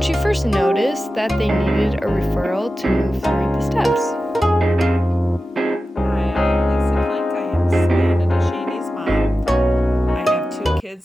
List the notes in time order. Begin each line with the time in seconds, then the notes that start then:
Already playing: C#2 G#3 C4 C#4 D#4 F4
0.14 F4
0.53 G4
0.72 G#3 C4 C#4 D#4 E4
0.80 F4
1.30 C#2 F4
1.49 F3 G#3 C4 C#4 D#4 F4 G#4
1.66 F3 C4 D#4 G#4
2.06 G#1 G#3 C4 C#4 D#4 F4
2.44 muted clean electric guitar stroke
2.84 C2 F3 C4 D#4 G#4
3.23 C#2 G#3 C4 C#4 D#4 F4
3.83 G#3 C4 C#4 D#4 E4 A#4
3.92 F4
4.35 A#4
4.41 F2 G#4
4.61 F3 C4 D#4 G#4
4.78 F3 C4 D#4 F4 G#4
5.56 F3 C4 D#4 G#4
5.96 C2 G#3 C4 C#4 D#4 G#4
6.35 C#2 G#3 C4 C#4 D#4 G#4
6.95 G#3 C4 C#4 D#4 F4
7.53 F2
7.73 F3 C4 D#4 G#4
7.90 F3 C4 D#4 G#4
8.30 G#3 C4 C#4 D#4 F4
8.67 muted clean electric guitar stroke
9.07 G#1 F3 C4 D#4 G#4
9.46 B1 A#3 B3 C#4 D#4 F#4 C#5
10.07 F#3 B3 C#4 D#4 F#4
10.27 D#5
10.65 D#2 B4